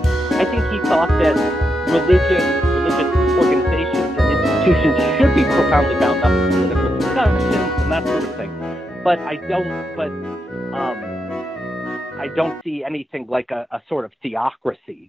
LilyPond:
<<
  \new Staff \with { instrumentName = "Clarinet" } { \time 2/4 \key b \major \tempo 4 = 115 b'8 cis''8 b'4 | gis'8 b'4. | cis''4 gis'4 | fis'4 cis''8. r16 |
dis''8 e''8 dis''4 | cis''8 dis''8 cis''4 | ais'8 r8 gis'8 b'8~ | b'4. gis'8 |
\key e \major b'8 cis''8 dis''4 | cis''4 gis'8 gis'8 | b'8 cis''8 e''8 e''8 | dis''4 b'8. r16 | }
  \new Staff \with { instrumentName = "Trumpet" } { \time 2/4 \key b \major fis'8 ais'8 fis'4 | dis'8 gis'4. | gis'4 eis'4 | cis'4 ais'8. r16 |
b'8 cis''8 b'4 | gis'8 b'8 gis'4 | fis'8 r8 cis'8 fis'8~ | fis'4. r8 |
\key e \major r2 | r2 | r2 | r2 | }
  \new Staff \with { instrumentName = "Accordion" } { \time 2/4 \key b \major r8 <b dis' fis'>8 r8 <b dis' fis'>8 | r8 <b dis' gis'>8 r8 <b dis' gis'>8 | r8 <cis' eis' gis'>8 r8 <cis' eis' gis'>8 | r8 <b cis' fis'>8 r8 <ais cis' fis'>8 |
r8 <b dis' gis'>8 r8 <b dis' gis'>8 | r8 <cis' eis' gis'>8 r8 <cis' eis' gis'>8 | r8 <cis' fis' ais'>8 r8 <cis' fis' ais'>8 | r8 <dis' fis' b'>8 r8 <dis' fis' b'>8 |
\key e \major r8 <b e' gis'>8 r8 <b e' gis'>8 | r8 <b e' gis'>8 r8 <b e' gis'>8 | r8 <b e' fis'>8 r8 <b e' fis'>8 | r8 <b dis' fis'>8 r8 <b dis' fis'>8 | }
  \new Staff \with { instrumentName = "Tuba" } { \clef bass \time 2/4 \key b \major r2 | r2 | r2 | r2 |
gis,,4 dis,4 | cis,4 eis,4 | fis,4 c,4 | b,,4 b,,4 |
\key e \major e,4 b,,4 | e,4 fis,4 | b,,4 fis,4 | b,,4 g,,4 | }
  \new DrumStaff \with { instrumentName = "Drums" } \drummode { \time 2/4 <cymc bd>8 <hhp sn>8 <bd sn>8 <hhp sn>8 | bd16 sn16 <hhp sn>8 bd8 <hhp sn>8 | bd8 <hhp sn>8 <bd sn>8 <hhp sn>8 | bd16 sn16 <hhp sn>8 bd8 <hhp sn>8 |
bd8 <hhp sn>8 bd8 <hhp sn>8 | bd16 sn16 <hhp sn>8 bd8 <hhp sn>8 | bd8 <hhp sn>8 bd8 <hhp sn>8 | bd16 sn16 <hhp sn>8 <bd sn>16 sn16 <hhp sn>16 sn16 |
r4 r4 | r4 r4 | r4 r4 | r4 r4 | }
>>